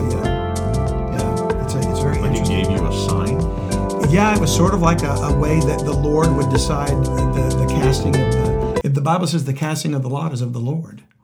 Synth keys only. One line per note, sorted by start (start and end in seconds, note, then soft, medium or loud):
0.00 0.20 G3 medium
0.00 0.20 E4 medium
0.00 0.21 F4 medium
0.00 0.22 A4 medium
0.21 1.14 G3 medium
0.21 1.15 F4 medium
0.21 1.15 E5 medium
0.26 1.16 A4 medium
1.16 2.72 G3 medium
1.16 2.73 F4 medium
1.16 2.74 A4 loud
1.16 2.73 E5 medium
2.74 3.67 G3 medium
2.74 3.67 D4 medium
2.74 3.68 F4 medium
2.78 3.69 B4 medium
3.69 5.25 G3 medium
3.69 5.25 D4 medium
3.69 5.26 F4 medium
3.69 5.27 B4 medium
5.27 6.20 G3 medium
5.27 6.20 C4 medium
5.27 6.21 E4 medium
5.27 6.22 B4 medium
6.21 7.14 G3 medium
6.21 7.15 C4 medium
6.21 7.16 E4 medium
6.21 7.16 B4 medium
7.17 7.31 G3 medium
7.17 7.32 C4 medium
7.17 7.32 E4 medium
7.17 7.32 B4 medium
7.35 7.78 G3 medium
7.35 7.78 C4 medium
7.35 7.79 E4 medium
7.35 7.79 B4 medium
7.81 8.73 G3 medium
7.81 8.73 E4 medium
7.81 8.74 F4 medium
7.85 8.75 A4 medium
8.75 8.81 G3 medium
8.75 8.81 E4 medium
8.75 8.81 F4 medium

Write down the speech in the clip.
Yeah, yeah. It's a it's very Like it gave you a sign? Yeah, it was sort of like a, a way that the Lord would decide the the casting of the. If the Bible says the casting of the lot is of the Lord,